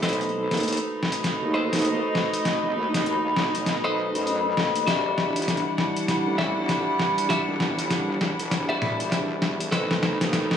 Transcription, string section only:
0.03 A3 D#4
4.87 E3 G3 D4 F#5
9.72 A3 D#4

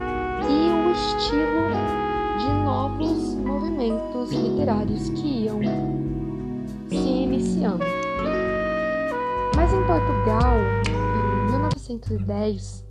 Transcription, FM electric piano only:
Already playing: G#3 B3 D#4 F#4 A#4
0.39 G#3 B3 D#4
0.43 F#4 B4
1.69 G#3 B3 D#4
1.73 E4 F#4
3.00 G#3 B3 D#4 E4
3.06 F#4
3.46 B5
3.90 D#5
4.31 C#3 G#3 B3 D#4
4.35 E4 F#4
5.61 C#3 G#3 B3 D#4
5.66 E4 F#4
6.92 F#3 A#3 C#4
6.96 D#4 F#4
8.21 F#3 A#3 C#4
8.26 D#4 E4
8.33 F#4
9.52 F#3 G#3 B3 D#4
9.57 F#4
10.82 F#3 G#3 B3 D#4
10.87 G4
10.94 G#4

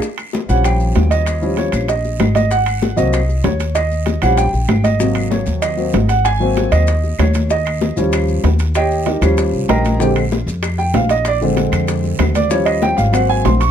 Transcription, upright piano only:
0.48 F3 G3 C#4 F#5
0.64 G5
1.11 D#5
1.42 F3 G3 C#4
1.58 C#5
1.89 D#5
2.35 D#5
2.51 F#5
2.96 F#3 A#3 C4 D#5
3.44 C#5
3.75 D#5
4.22 F3 G3 C#4 F#5
4.37 G5
4.84 D#5
4.99 C3 F#3 A#3
5.31 C#5
5.62 D#5
5.77 F#3 A#3 C4
6.09 F#5
6.25 G#5
6.40 F#3 A#3 C4
6.72 D#5
7.19 C#5
7.51 D#5
7.96 F3 G3 C#4
8.76 G4 C#5 D#5 G5
9.07 D#4 G4 A#4 D#5
9.21 F3 G3 C#4
9.69 A#4 D#5 G5 A#5
9.99 D3 G#3 C4 G4 G5
10.78 G5
10.95 F5
11.10 D#5
11.27 D5
11.41 D3 G#3 C4
12.35 D5
12.50 F3 G3 C#4 C#5
12.66 D#5
12.82 G5
12.97 F5
13.12 F#3 A#3 C4 F#5
13.29 G#5
13.45 C6
13.60 C#6

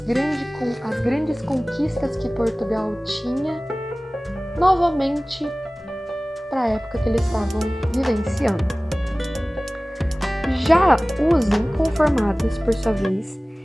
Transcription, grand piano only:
0.22 F4
0.44 G4
0.66 A4
0.87 A#4
1.09 A4
1.31 C#5
1.53 D5
1.96 C#5
2.19 D5
2.39 C#5
2.61 C#5
3.26 D5
3.48 E5
3.70 A4
3.91 A#4
4.14 C#5
4.36 D5
4.57 A#4
4.79 D5
5.00 E5
5.44 D5
5.65 E5
5.88 D5
6.09 D5
6.75 E5
6.96 D5
7.18 F4
7.39 G4
7.61 A4
7.83 A#4
8.05 A4
8.27 C#5
8.48 D5
8.92 C#5
9.14 D5
9.35 C#5
9.57 C#5
10.22 D5
10.44 E5
10.66 A4
10.87 A#4
11.09 C#5
11.31 D5
11.53 A#4
11.75 D5
11.95 E5
12.40 D5
12.61 E5
12.84 D5
13.05 D5

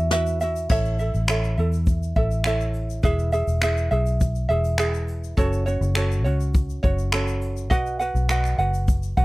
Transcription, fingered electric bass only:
Already playing: E2
0.70 A1
1.14 A1
1.58 E2
2.16 A1
3.04 E1
3.47 E1
3.91 B1
4.49 E1
5.38 F#1
5.81 F#1
6.25 C#2
6.84 F#1
7.71 B1
8.15 B1
8.58 F#1
9.17 B1

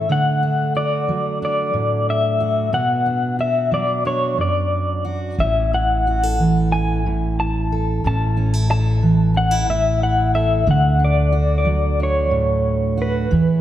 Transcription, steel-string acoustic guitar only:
0.09 D3 A3
0.43 D4
0.75 F#4
1.08 F#3
1.42 D4
1.73 A2
2.40 F#4
2.72 B2 B3
3.06 D4
3.39 F#4
3.71 F#3
4.05 D4
4.37 F#2
5.05 F#4
5.39 A2 C#4
5.73 E4
6.07 F#4
6.23 A4
6.39 E3
6.74 E4
7.06 A2
7.72 A4
8.05 A2 C#4
8.37 C#4
8.54 E4
8.71 A4
9.03 E3
9.34 C#4
9.51 E4
9.68 A2
10.35 A4
10.66 D3 A3
10.99 D4
11.32 F#4
11.65 F#3
12.00 D4
12.31 A2
12.97 F#4
13.31 E3 E4

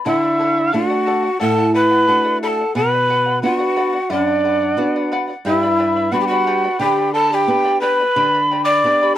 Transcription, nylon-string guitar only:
0.06 D3
0.74 A3 D4 F#4
1.41 A2
2.08 A3 D4 F#4
2.75 B2
3.43 B3 D4 F#4
4.10 F#2
4.77 B3 D4 F#4
5.45 G2
6.12 G3 B3 D4
6.79 D3
7.47 B3 D4 G4
8.16 D3
8.84 B3 D4 G4

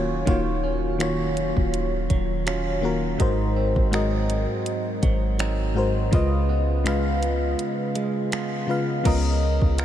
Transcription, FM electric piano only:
Already playing: D#3 A#3 F4 F#4 C#5
0.25 D#3 A#3 F4 F#4 C#5
0.99 D#3 A#3 F4 F#4 C#5
2.81 D#3 A#3 F4 F#4 A#4
3.18 G#2 G#3 F#4 A#4 C5
3.91 G#2 G#3 F#4 A#4
3.95 D#5
5.74 G#2 G#3 F#4 A#4 C5
6.11 C#3 G#3 F4 B4 D#5
6.84 C#3 G#3 F4 B4
6.88 F5
8.67 C#3 G#3 F4 B4 F5
9.03 C#3 G#3 B3 F4 A#4 D#5

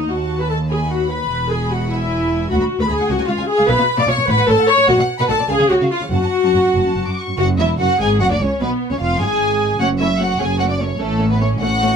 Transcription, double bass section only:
0.11 D#2
1.31 E1
2.51 D2
2.90 D2
3.10 C#2
3.29 C#2
3.68 B1
4.08 B1
4.28 A1
4.48 A1
4.89 B1
5.30 B1
5.49 C#2
5.69 C#2
6.11 F#1
6.54 F#1
6.75 F#1
6.96 F#1
7.38 F#1
7.59 E1
7.79 F#1
8.00 G#1
8.20 F#1
8.41 C#2
8.61 B1
9.01 F1
9.20 G#1
9.81 F#1
10.40 F#1
11.00 A1
11.62 A1

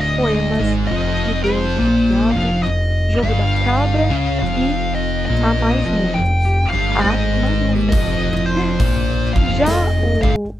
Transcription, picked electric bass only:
Already playing: D1
0.59 G#1
0.90 F1
1.79 A#1
2.34 F1
2.66 F1
3.22 G1
4.10 C#2
4.41 F1
5.29 A#1
5.85 F1
6.17 F1
6.73 G1
7.05 G#1
7.92 F1
8.80 A#1
9.36 F1
9.67 F1
10.23 G1

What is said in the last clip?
Poemas de Deus e do Diabo, Jogo da Cabra e Há Mais Mundos. Há Mais Mundos. Já o,